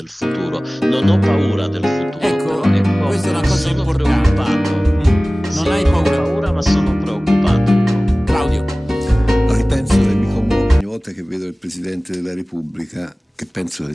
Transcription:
0.21 1.00 C3 medium
0.21 0.78 A#3 soft
0.21 0.79 D#4 soft
0.21 0.79 G4 soft
0.82 1.19 A#3 medium
0.82 1.18 D#4 medium
0.82 1.19 G4 medium
1.02 1.80 G2 medium
1.22 1.79 A#3 medium
1.22 1.80 D#4 medium
1.22 1.80 G4 medium
1.83 2.61 D3 medium
1.83 2.08 C4 medium
1.83 2.09 F4 medium
1.83 2.09 G#4 medium
2.23 2.61 C4 soft
2.23 2.61 F4 soft
2.23 2.62 G#4 medium
2.63 3.42 G2 medium
2.63 2.80 F3 medium
2.63 2.80 B3 medium
2.63 2.81 D4 medium
2.84 3.21 F3 medium
2.84 3.21 B3 medium
2.84 3.21 D4 medium
3.23 3.82 D#3 medium
3.23 3.82 A#3 soft
3.23 3.83 D4 medium
3.44 3.62 C2 medium
3.44 4.23 C3 soft
3.44 kick medium
3.44 cross-stick medium
3.44 closed hi-hat soft
3.63 4.20 C2 medium
3.63 closed hi-hat soft
3.84 closed hi-hat soft
4.04 4.42 D#3 medium
4.04 4.42 A#3 medium
4.04 4.42 D4 medium
4.04 kick soft
4.04 closed hi-hat soft
4.24 4.81 G2 medium
4.24 5.04 G2 soft
4.24 kick medium
4.24 cross-stick medium
4.24 closed hi-hat medium
4.44 5.02 D#3 medium
4.44 5.03 A#3 medium
4.44 5.03 D4 medium
4.44 closed hi-hat soft
4.65 cross-stick medium
4.65 closed hi-hat soft
4.85 5.04 D#2 medium
4.85 kick soft
4.85 closed hi-hat soft
5.04 5.24 F2 medium
5.04 5.84 F3 soft
5.04 5.63 G#3 medium
5.04 5.63 D#4 soft
5.04 5.63 G4 medium
5.04 kick medium
5.04 closed hi-hat medium
5.24 5.82 F2 medium
5.24 closed hi-hat soft
5.44 cross-stick medium
5.44 closed hi-hat soft
5.65 6.02 D4 medium
5.65 6.03 G#4 medium
5.65 6.03 C#5 medium
5.65 kick soft
5.65 closed hi-hat soft
5.85 6.42 E2 medium
5.85 6.64 E3 medium
5.85 kick medium
5.85 closed hi-hat medium
6.05 6.63 D4 medium
6.05 6.63 G#4 medium
6.05 6.63 C#5 medium
6.05 cross-stick medium
6.05 closed hi-hat soft
6.25 closed hi-hat soft
6.46 6.65 E2 medium
6.46 kick soft
6.46 closed hi-hat soft
6.66 6.85 D#2 medium
6.66 7.45 D#3 medium
6.66 7.23 G3 soft
6.66 7.24 D4 medium
6.66 7.24 F4 medium
6.66 kick medium
6.66 cross-stick medium
6.66 closed hi-hat medium
6.86 7.43 D#2 medium
6.86 closed hi-hat soft
7.06 closed hi-hat soft
7.26 7.64 G3 medium
7.26 7.64 D4 medium
7.26 7.64 F4 medium
7.26 kick soft
7.26 closed hi-hat soft
7.47 8.04 A#1 medium
7.47 8.26 A#2 medium
7.47 kick medium
7.47 cross-stick medium
7.47 closed hi-hat medium
7.67 8.24 G3 medium
7.67 8.25 D4 medium
7.67 8.25 F4 medium
7.67 closed hi-hat soft
7.87 cross-stick medium
7.87 closed hi-hat soft
8.08 8.26 D#2 medium
8.08 kick soft
8.08 closed hi-hat soft
8.27 8.47 D2 medium
8.27 9.07 D3 soft
8.27 8.85 C4 medium
8.27 8.86 F#4 medium
8.27 8.86 A#4 medium
8.27 kick medium
8.27 closed hi-hat medium
8.48 9.04 D2 medium
8.48 closed hi-hat soft
8.68 cross-stick medium
8.68 closed hi-hat soft
8.88 9.26 C4 medium
8.88 9.26 F#4 medium
8.88 9.26 A#4 medium
8.88 kick soft
8.88 closed hi-hat soft
9.08 9.65 A1 loud
9.08 9.87 A2 soft
9.08 kick medium
9.08 closed hi-hat medium
9.28 9.86 C4 medium
9.28 9.86 F#4 medium
9.28 9.86 A#4 medium
9.28 cross-stick medium
9.28 closed hi-hat soft
9.49 closed hi-hat soft
9.69 9.88 D2 medium
9.69 kick soft
9.69 closed hi-hat soft
9.90 10.08 G1 medium
9.90 10.68 G3 medium
9.90 10.47 D4 soft
9.90 10.47 F4 soft
9.90 10.47 A#4 medium
9.90 kick medium
9.90 cross-stick medium
9.90 closed hi-hat medium
10.09 10.66 G1 medium
10.09 closed hi-hat soft
10.31 closed hi-hat soft
10.50 10.81 D4 medium
10.50 10.81 F4 medium
10.50 10.81 A#4 medium
10.50 kick soft
10.50 closed hi-hat soft
10.70 10.81 D2 medium
10.70 10.81 D3 medium
10.70 kick medium
10.70 cross-stick medium
10.70 closed hi-hat medium

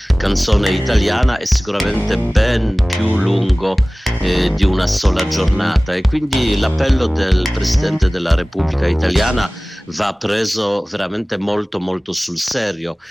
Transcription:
0.10 0.44 F1 loud
0.10 kick loud
0.52 0.97 C2 medium
0.52 kick loud
0.66 finger snap loud
0.95 1.18 F2 medium
0.95 kick medium
1.23 kick loud
1.52 kick loud
1.80 1.91 F1 medium
1.80 finger snap loud
1.94 2.10 G#1 medium
2.08 2.31 A#1 loud
2.36 2.70 A#1 loud
2.36 kick loud
2.79 3.23 F2 medium
2.79 kick loud
2.93 finger snap loud
3.21 3.44 A#2 medium
3.49 kick loud
3.78 kick loud
4.06 4.18 A#1 medium
4.06 finger snap loud
4.20 4.32 G#1 medium
4.35 4.57 G#1 loud
4.63 4.97 G#1 loud
4.63 kick loud
5.05 5.49 D#2 medium
5.05 kick medium
5.19 finger snap loud
5.48 5.70 G#2 medium
5.48 kick medium
5.76 kick loud
6.05 kick loud
6.33 6.44 G#1 medium
6.33 finger snap loud
6.47 6.62 G1 medium
6.61 6.84 D#2 loud
6.89 7.23 D#2 loud
6.89 kick loud
7.32 7.76 A#1 medium
7.32 kick medium
7.46 finger snap loud
7.74 7.97 D#3 medium
7.74 kick medium
8.02 kick loud
8.31 kick loud
8.59 8.70 D#2 loud
8.73 8.89 C#2 medium
8.87 9.10 D#2 loud
9.16 9.42 F1 medium
9.16 kick loud
9.16 snare loud
9.16 splash medium

